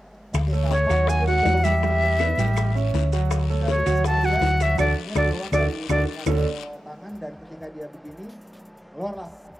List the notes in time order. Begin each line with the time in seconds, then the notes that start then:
0.34 D2, high bongo, long guiro, claves, maracas
0.53 A3 A4 C#5, maracas
0.71 C#5, high bongo, short guiro, maracas
0.89 D#2 F#3 F#4 F#5, high bongo, short guiro, claves, maracas
1.07 F#3 F#4 F#5 G#5, high bongo, long guiro, maracas
1.27 F#3 F#4 F#5, high bongo, maracas
1.45 E2, high bongo, low bongo, short guiro, claves, maracas
1.64 G3 G4 E5 G5, high bongo, short guiro, maracas
1.82 G3 G4 G5, high bongo, long guiro, maracas
2.01 maracas
2.19 B3 B4 D5, high bongo, short guiro, claves, maracas
2.38 A1 G3 G4 G5, high bongo, short guiro, maracas
2.56 high bongo, long guiro, claves, maracas
2.75 C#4 C#5 E5, high bongo, maracas
2.94 D2, high bongo, low bongo, short guiro, maracas
3.12 F#3 F#4 F#5, high bongo, short guiro, maracas
3.31 high bongo, long guiro, claves, maracas
3.50 A3 A4 C#5, maracas
3.68 C#5, high bongo, short guiro, maracas
3.86 D2 F#3 F#4 F#5, high bongo, short guiro, claves, maracas
4.04 F#3 F#4 F#5 A5, high bongo, long guiro, maracas
4.23 F#3 F#4 F#5, high bongo, maracas
4.41 D2, high bongo, low bongo, short guiro, claves, maracas
4.60 F#3 F#4 E5 F#5, high bongo, short guiro, maracas
4.78 D2 D4 F#4 A4 D5, high bongo, long guiro, claves, maracas
5.15 D2 D4 F#4 A4 D5, high bongo, long guiro, claves, maracas
5.52 D2 D4 F#4 A4 D5, high bongo, long guiro, claves, maracas
5.89 D2 D4 F#4 A4 D5, high bongo, long guiro, claves, maracas
6.26 D2 D3 A3 C#4 D4 F#4 A4, low bongo, claves, maracas